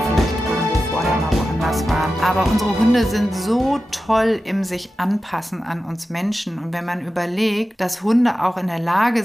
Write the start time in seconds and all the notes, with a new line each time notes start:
Already playing: D3 A3 B3 G4 A4 A5
0.04 D2 A3 D4 F#4, closed hi-hat
0.18 B1, kick, snare, tambourine, high conga
0.33 muted clean electric guitar stroke
0.45 A3 D4 F#4, open hi-hat
0.62 muted clean electric guitar stroke, closed hi-hat
0.75 muted clean electric guitar stroke, kick, closed hi-hat, muted conga
0.91 muted clean electric guitar stroke, closed hi-hat
1.03 D2 A3 D4 F#4, closed hi-hat, muted conga
1.18 muted clean electric guitar stroke, closed hi-hat
1.31 D2, muted clean electric guitar stroke, kick, snare, tambourine, high conga
1.48 muted clean electric guitar stroke
1.60 D2 A3 D4 E4 F#4 E5, closed hi-hat, high conga
1.69 F#4 F#5
1.76 G4 G5, muted clean electric guitar stroke, closed hi-hat, high conga
1.84 A4 A5
1.89 E2 E3 G3 D4 F#4 B4 F#5 B5, kick, closed hi-hat, muted conga
2.07 closed hi-hat
2.17 G3 D4 F#4 B4, closed hi-hat, muted conga
2.32 F#2 D3 G3 B3 D4 F#4 G4, closed hi-hat
2.46 kick, snare, tambourine, high conga
2.63 muted clean electric guitar stroke
2.74 E2 G3 D4 F#4, open hi-hat
2.90 muted clean electric guitar stroke, closed hi-hat
3.03 F#2, muted clean electric guitar stroke, kick, closed hi-hat, muted conga
3.20 muted clean electric guitar stroke, closed hi-hat
3.31 E2 G3 A3 D4 F#4 A4, closed hi-hat, muted conga
3.35 F#4
3.48 muted clean electric guitar stroke, closed hi-hat
3.59 E3 G3 F#4 B4, muted clean electric guitar stroke, kick, snare, tambourine, high conga
3.77 muted clean electric guitar stroke
3.88 E2 G3 D4 F#4, closed hi-hat, high conga
4.04 C#2, muted clean electric guitar stroke, closed hi-hat, high conga
4.16 D2 D3 A3 B3 D4 F#4 A4 A5, kick, closed hi-hat, muted conga
4.34 closed hi-hat
4.46 A3 D4 F#4, closed hi-hat, muted conga
4.61 D2 A3 D4 F#4, snare, closed hi-hat
4.74 B1, kick, snare, tambourine, high conga
4.89 muted clean electric guitar stroke
5.02 A3 D4 F#4, open hi-hat
5.18 muted clean electric guitar stroke, closed hi-hat
5.31 muted clean electric guitar stroke, kick, snare, muted conga
5.47 muted clean electric guitar stroke, snare
5.59 D2 A3 D4 F#4, muted conga
5.75 muted clean electric guitar stroke, snare
5.88 D3, muted clean electric guitar stroke, kick, snare, tambourine, high conga
6.04 D2, muted clean electric guitar stroke, snare
6.16 A3 D4 F#4, snare, high conga
6.32 C#2, muted clean electric guitar stroke, snare, high conga